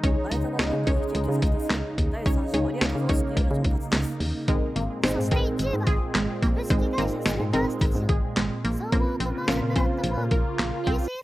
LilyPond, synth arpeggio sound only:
\new Staff \with { instrumentName = "Synth arpeggio sound" } { \time 4/4 \key aes \major \tempo 4 = 108 r1 | r1 | aes8 bes8 aes8 c'8 r8 aes'8 aes8 bes8 | aes8 bes8 aes8 c'8 r8 aes'8 aes8 bes8 |
bes8 c'8 bes8 des'8 r8 bes'8 bes8 c'8 | }